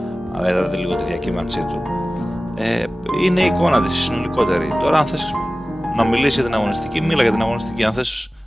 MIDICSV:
0, 0, Header, 1, 2, 480
1, 0, Start_track
1, 0, Key_signature, -3, "major"
1, 0, Tempo, 634921
1, 693, Time_signature, 4, 2, 24, 8
1, 4043, Tempo, 661521
1, 5986, End_track
2, 0, Start_track
2, 0, Title_t, "Felt piano"
2, 0, Program_c, 0, 0
2, 0, Control_c, 0, 64, 127
2, 0, Note_on_c, 0, 39, 52
2, 0, Note_on_c, 0, 46, 43
2, 0, Note_on_c, 0, 50, 40
2, 0, Note_on_c, 0, 55, 42
2, 0, Note_on_c, 0, 67, 51
2, 0, Note_on_c, 0, 75, 75
2, 0, Note_on_c, 0, 77, 51
2, 0, Note_on_c, 0, 79, 73
2, 0, Note_on_c, 0, 80, 72
2, 0, Note_on_c, 0, 82, 81
2, 182, Note_off_c, 0, 50, 0
2, 425, Note_off_c, 0, 55, 0
2, 440, Note_on_c, 0, 74, 65
2, 451, Note_on_c, 0, 50, 49
2, 473, Note_off_c, 0, 75, 0
2, 664, Note_off_c, 0, 46, 0
2, 667, Note_off_c, 0, 67, 0
2, 669, Note_off_c, 0, 39, 0
2, 686, Note_off_c, 0, 50, 0
2, 686, Note_off_c, 0, 77, 0
2, 686, Note_on_c, 0, 77, 82
2, 695, Note_off_c, 0, 74, 0
2, 696, Note_on_c, 0, 38, 62
2, 700, Note_on_c, 0, 70, 56
2, 702, Note_off_c, 0, 82, 0
2, 702, Control_c, 0, 64, 0
2, 705, Note_off_c, 0, 80, 0
2, 708, Note_off_c, 0, 79, 0
2, 845, Control_c, 0, 64, 127
2, 940, Note_on_c, 0, 46, 44
2, 1144, Note_off_c, 0, 77, 0
2, 1160, Note_on_c, 0, 80, 78
2, 1176, Note_on_c, 0, 50, 47
2, 1403, Note_on_c, 0, 82, 79
2, 1419, Note_off_c, 0, 80, 0
2, 1425, Note_on_c, 0, 53, 50
2, 1632, Note_off_c, 0, 70, 0
2, 1644, Note_off_c, 0, 46, 0
2, 1655, Note_on_c, 0, 46, 50
2, 1855, Note_off_c, 0, 82, 0
2, 2096, Note_off_c, 0, 50, 0
2, 2331, Note_off_c, 0, 53, 0
2, 2335, Note_on_c, 0, 84, 85
2, 2354, Note_on_c, 0, 50, 57
2, 2564, Note_off_c, 0, 46, 0
2, 2565, Note_off_c, 0, 38, 0
2, 2566, Note_off_c, 0, 84, 0
2, 2573, Note_on_c, 0, 80, 96
2, 2583, Note_on_c, 0, 75, 67
2, 2586, Note_off_c, 0, 50, 0
2, 2589, Note_on_c, 0, 41, 73
2, 2605, Control_c, 0, 64, 0
2, 2741, Control_c, 0, 64, 127
2, 2817, Note_on_c, 0, 86, 106
2, 2832, Note_off_c, 0, 80, 0
2, 2839, Note_on_c, 0, 48, 56
2, 3079, Note_on_c, 0, 51, 57
2, 3315, Note_on_c, 0, 84, 93
2, 3318, Note_on_c, 0, 56, 58
2, 3325, Note_off_c, 0, 86, 0
2, 3526, Note_off_c, 0, 75, 0
2, 3550, Note_off_c, 0, 48, 0
2, 3560, Note_on_c, 0, 82, 98
2, 3562, Note_on_c, 0, 48, 53
2, 3563, Note_on_c, 0, 75, 72
2, 3567, Note_off_c, 0, 84, 0
2, 3925, Note_on_c, 0, 80, 81
2, 3935, Note_off_c, 0, 82, 0
2, 4017, Note_off_c, 0, 51, 0
2, 4040, Note_on_c, 0, 84, 86
2, 4048, Note_off_c, 0, 80, 0
2, 4249, Note_off_c, 0, 56, 0
2, 4283, Note_on_c, 0, 51, 52
2, 4399, Note_on_c, 0, 80, 72
2, 4404, Note_off_c, 0, 84, 0
2, 4485, Note_off_c, 0, 41, 0
2, 4488, Note_off_c, 0, 48, 0
2, 4488, Note_off_c, 0, 75, 0
2, 4510, Note_on_c, 0, 79, 79
2, 4512, Note_off_c, 0, 51, 0
2, 4514, Note_on_c, 0, 70, 58
2, 4518, Note_on_c, 0, 39, 64
2, 4522, Note_off_c, 0, 80, 0
2, 4526, Control_c, 0, 64, 0
2, 4670, Control_c, 0, 64, 127
2, 4760, Note_on_c, 0, 46, 45
2, 4876, Note_on_c, 0, 77, 67
2, 4884, Note_off_c, 0, 79, 0
2, 4994, Note_on_c, 0, 51, 44
2, 4997, Note_off_c, 0, 77, 0
2, 4997, Note_on_c, 0, 79, 70
2, 5236, Note_on_c, 0, 55, 43
2, 5339, Note_on_c, 0, 80, 60
2, 5361, Note_off_c, 0, 79, 0
2, 5438, Note_off_c, 0, 70, 0
2, 5457, Note_off_c, 0, 46, 0
2, 5468, Note_off_c, 0, 80, 0
2, 5468, Note_on_c, 0, 46, 44
2, 5469, Note_on_c, 0, 82, 64
2, 5472, Note_on_c, 0, 79, 46
2, 5935, Note_off_c, 0, 51, 0
2, 5986, Note_off_c, 0, 39, 0
2, 5986, Note_off_c, 0, 46, 0
2, 5986, Note_off_c, 0, 55, 0
2, 5986, Note_off_c, 0, 79, 0
2, 5986, Note_off_c, 0, 82, 0
2, 5986, End_track
0, 0, End_of_file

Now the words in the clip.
αλλά είδατε λίγο τη διακύμανσή του. Ε, είναι η εικόνα της συνολικότερη. Τώρα, αν θες να μιλήσει για την αγωνιστική, μίλα για την αγωνιστική. Αν θες,